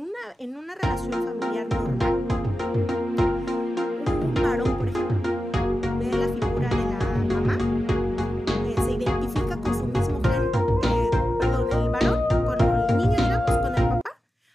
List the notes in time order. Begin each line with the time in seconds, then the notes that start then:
0.83 F3 A#3 C4 F4 A#4, kick, closed hi-hat
1.12 C4 F4 A#4, closed hi-hat
1.42 C4 F4 A#4, closed hi-hat
1.71 C4 F4 A#4, kick, closed hi-hat
1.86 mid tom
2.00 C4 F4 A#4, kick, closed hi-hat
2.30 C4 F4 G#4, kick, closed hi-hat
2.45 mid tom
2.59 C4 F4 A#4, closed hi-hat
2.74 mid tom
2.89 C4 F4 A#4, closed hi-hat
3.18 C4 F4 A#4, kick, closed hi-hat
3.47 C4 F4 A#4, closed hi-hat
3.77 C4 F4 A#4, closed hi-hat
4.06 C4 F4 G#4, kick, closed hi-hat
4.21 mid tom
4.36 C4 F4 A#4, kick, closed hi-hat
4.65 C4 F4 G#4, kick, closed hi-hat
4.80 mid tom
4.95 C4 F4 G#4, closed hi-hat
5.10 mid tom
5.24 C4 F4 A#4, closed hi-hat
5.54 F#1 F#3 G#3 A#3 F#4 G#4, kick, closed hi-hat
5.83 F#1 A#3 F#4 A#4, closed hi-hat
6.12 F#1 A#3 F#4 A#4, closed hi-hat
6.42 F1 A#3 F#4 G#4, kick, closed hi-hat
6.57 mid tom
6.71 F#1 A#3 F#4 G#4, kick, closed hi-hat
7.00 F1 A#3 F#4 G#4, kick, closed hi-hat
7.15 mid tom
7.30 F#1 A#3 F#4 G#4, closed hi-hat
7.45 mid tom
7.60 F#1 A#3 F#4 G#4, closed hi-hat
7.89 F#1 A#3 F#4 G#4, kick, closed hi-hat
8.18 F#1 A#3 F#4 G#4, closed hi-hat
8.47 F#1 A#3 F#4 G#4, snare, closed hi-hat
8.77 F1 A#3 F#4 G#4, kick, closed hi-hat
9.06 F#1 A#3 F#4 G#4, kick, closed hi-hat
9.36 F1 A#3 F#4 G#4, kick, closed hi-hat
9.65 F#1 A#3 F#4 G#4, closed hi-hat, high tom
9.80 mid tom
9.95 F#1 A#3 F#4 G#4, closed hi-hat, mid tom
10.10 floor tom
10.24 A#1 F3 C4 F4 A#4 C5, kick, closed hi-hat
10.53 A#3 C4 F4 A#4, closed hi-hat, mid tom
10.68 A#1, mid tom
10.76 C5
10.83 A#1 C4 F4 A#4, snare, closed hi-hat
11.12 A#1 C4 F4 A#4 C5, kick, closed hi-hat
11.42 A#1 C4 F4 A#4 C5, closed hi-hat
11.71 A#1 C4 F4 A#4 D#5, closed hi-hat
12.01 A#1 A#3 C4 F4 A#4, snare, closed hi-hat, mid tom
12.30 A#1 C4 F4 A#4, kick, closed hi-hat
12.59 A#1 F3 C4 F4 A#4 F5, kick, closed hi-hat
12.89 A#3 C4 F4 A#4, closed hi-hat, mid tom
13.03 A#1, mid tom
13.18 A#1 C4 F4 A#4 F5, snare, closed hi-hat
13.47 A#1 C4 F4 G#4 A#4, kick, closed hi-hat
13.77 A#1 C4 F4 A#4, kick, closed hi-hat